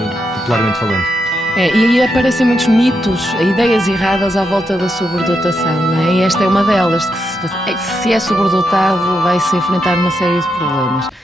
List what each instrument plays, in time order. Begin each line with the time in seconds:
Already playing: clean electric guitar E2 B2 E3, lead electric guitar F#5
0.12 lead electric guitar F#5
0.16 clean electric guitar G3
0.51 clean electric guitar G4, lead electric guitar E5
0.90 clean electric guitar E4, lead electric guitar B5
1.32 clean electric guitar E3
1.68 clean electric guitar G3, lead electric guitar B5
2.07 clean electric guitar E2, lead electric guitar A5
2.48 clean electric guitar B2
2.65 lead electric guitar G5
2.87 clean electric guitar E3
3.24 clean electric guitar G3, lead electric guitar A5
3.63 clean electric guitar G4, lead electric guitar G5
4.02 clean electric guitar E4, lead electric guitar G5
4.42 clean electric guitar E3
4.80 clean electric guitar G3, lead electric guitar F#5
5.18 clean electric guitar E2, lead electric guitar E5
5.57 clean electric guitar B2
5.96 clean electric guitar F#3
6.34 clean electric guitar B3, lead electric guitar D5
6.74 lead electric guitar E5
7.12 clean electric guitar E4, lead electric guitar G5
7.51 clean electric guitar F#3
7.88 clean electric guitar B3, lead electric guitar F#5
8.27 clean electric guitar E3, lead electric guitar D5
8.67 clean electric guitar D3
9.05 clean electric guitar D3
9.45 clean electric guitar C4
9.83 clean electric guitar A4, lead electric guitar C5
10.22 clean electric guitar F#4
10.61 clean electric guitar D3
10.99 clean electric guitar C4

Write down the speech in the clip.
popularmente falando. É, e aí aparecem muitos mitos, ideias erradas à volta da sobredotação, não é? E esta é uma delas, que se, é, se é sobredotado vai-se enfrentar uma série de problemas.